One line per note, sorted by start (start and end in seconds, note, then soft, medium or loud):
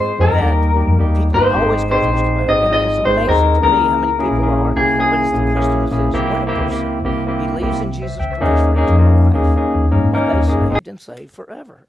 0.00 0.11 G#3 medium
0.00 0.12 C4 medium
0.00 0.12 F4 medium
0.00 0.12 G#4 medium
0.00 0.21 C5 medium
0.18 0.29 F2 medium
0.18 0.36 G#3 medium
0.18 0.37 C4 medium
0.18 0.37 F4 medium
0.18 0.37 G4 medium
0.18 0.96 A#4 medium
0.40 0.80 D#2 loud
0.40 0.69 G3 medium
0.40 0.69 A#3 medium
0.40 0.69 D#4 medium
0.40 0.69 G4 medium
0.75 0.93 G3 medium
0.75 0.94 A#3 medium
0.75 0.94 D#4 medium
0.75 0.94 G4 medium
0.87 0.97 F2 medium
0.99 1.29 D#2 medium
0.99 1.26 G3 medium
0.99 1.26 A#3 medium
0.99 1.27 D#4 medium
0.99 1.27 G4 medium
1.34 1.53 G1 medium
1.34 1.51 G3 medium
1.34 1.52 A#3 medium
1.34 1.52 D#4 medium
1.34 1.52 G4 medium
1.34 1.90 C5 medium
1.55 1.95 G#1 loud
1.55 1.83 G#3 medium
1.55 1.83 C4 medium
1.55 1.84 D#4 medium
1.55 1.84 G4 loud
1.90 2.08 G#3 medium
1.90 2.08 C4 medium
1.90 2.09 D#4 medium
1.90 2.09 G4 loud
1.90 2.48 C5 loud
2.02 2.41 A#1 medium
2.12 2.40 G#3 medium
2.12 2.40 C4 medium
2.12 2.41 D#4 medium
2.12 2.41 G4 medium
2.47 2.97 G#1 medium
2.47 2.65 G#3 medium
2.47 2.66 C4 medium
2.47 2.66 D#4 medium
2.47 2.66 G4 medium
2.47 2.71 D#5 medium
2.70 2.98 G#3 medium
2.70 2.98 C4 medium
2.70 2.98 D#4 medium
2.70 2.98 F4 medium
2.70 3.05 D#5 loud
3.05 3.25 G#1 medium
3.05 3.23 G#3 medium
3.05 3.23 C4 medium
3.05 3.23 D#4 medium
3.05 3.24 F4 medium
3.05 3.28 C5 medium
3.27 3.57 D#2 medium
3.27 3.55 G#3 loud
3.27 3.55 C4 medium
3.27 3.55 D#4 medium
3.27 3.55 G4 loud
3.27 3.62 A#4 medium
3.61 4.21 C#2 loud
3.61 4.05 A#3 medium
3.61 4.05 C#4 medium
3.61 3.67 D#4 medium
3.61 4.06 G#4 medium
3.61 4.73 A#4 medium
3.69 4.09 E4 medium
4.19 4.37 A#3 medium
4.19 4.37 C#4 medium
4.19 4.37 E4 medium
4.19 4.38 G#4 loud
4.31 4.70 A#1 medium
4.42 4.69 A#3 medium
4.42 4.69 C#4 medium
4.42 4.70 E4 medium
4.42 4.70 G#4 medium
4.76 5.26 C2 medium
4.76 4.94 A#3 medium
4.76 4.94 C#4 medium
4.76 4.94 E4 medium
4.76 4.95 G4 medium
4.76 4.98 G#4 medium
4.98 5.26 A#3 medium
4.98 5.26 C#4 medium
4.98 5.26 E4 medium
4.98 5.27 G#4 medium
4.98 5.53 G#4 medium
5.33 5.83 A#1 medium
5.33 5.51 A#3 medium
5.33 5.51 C#4 medium
5.33 5.52 E4 medium
5.33 5.52 G#4 medium
5.56 5.83 A#3 medium
5.56 5.83 C#4 medium
5.56 5.84 E4 medium
5.56 5.84 G#4 loud
5.91 6.11 A#1 medium
5.91 6.09 A#3 medium
5.91 6.09 C#4 medium
5.91 6.10 E4 medium
5.91 6.10 G#4 loud
6.13 6.52 C2 loud
6.13 6.41 A#3 loud
6.13 6.41 C4 loud
6.13 6.42 E4 loud
6.13 6.42 G4 loud
6.47 6.65 A#3 loud
6.47 6.66 C4 loud
6.47 6.66 E4 loud
6.47 6.66 G4 loud
6.59 6.98 C#2 medium
6.70 6.98 A#3 medium
6.70 6.98 C4 medium
6.70 6.98 E4 medium
6.70 6.99 G4 medium
7.05 7.54 C2 medium
7.05 7.23 A#3 medium
7.05 7.23 C4 medium
7.05 7.23 E4 medium
7.05 7.23 G4 loud
7.27 7.55 A#3 medium
7.27 7.55 C4 medium
7.27 7.55 E4 medium
7.27 7.56 G4 loud
7.62 8.12 C2 medium
7.62 7.80 A#3 medium
7.62 7.80 C4 medium
7.62 7.80 E4 medium
7.62 7.81 G4 loud
8.02 8.19 C5 medium
8.02 8.19 E5 medium
8.20 8.39 C#2 medium
8.20 8.29 E5 medium
8.20 8.30 G5 medium
8.31 8.58 C5 medium
8.31 8.58 E5 medium
8.41 8.82 D#2 loud
8.41 8.69 A#3 loud
8.41 8.69 C#4 loud
8.41 8.69 D#4 loud
8.41 8.70 G#4 loud
8.76 8.94 A#3 loud
8.76 8.95 C#4 loud
8.76 8.95 D#4 loud
8.76 8.95 G#4 loud
8.88 9.28 F2 medium
8.99 9.27 A#3 medium
8.99 9.27 C#4 medium
8.99 9.27 D#4 medium
8.99 9.28 F4 medium
9.34 9.54 D#2 medium
9.34 9.52 A#3 medium
9.34 9.52 C#4 medium
9.34 9.52 D#4 medium
9.34 9.53 G#4 loud
9.56 9.84 A#3 medium
9.56 9.84 C#4 medium
9.56 9.84 D#4 medium
9.56 9.85 G#4 loud
9.75 9.89 D#2 medium
9.91 10.02 G2 medium
9.91 10.09 A#3 medium
9.91 10.09 C#4 medium
9.91 10.09 D#4 medium
9.91 10.10 A#4 medium
10.04 10.13 G#2 medium
10.14 10.41 A#3 loud
10.14 10.42 C#4 loud
10.14 10.42 D#4 loud
10.14 10.42 A#4 loud
10.33 10.47 D#2 medium
10.47 10.60 F1 medium
10.47 10.66 A#3 medium
10.47 10.66 C#4 medium
10.47 10.66 D#4 medium
10.47 10.67 G#4 medium
10.61 10.70 G1 medium
10.70 10.79 G#1 loud
10.70 10.79 G#3 medium
10.70 10.79 C4 medium
10.70 10.79 D#4 medium
10.70 10.79 G#4 loud
10.75 10.79 G#4 medium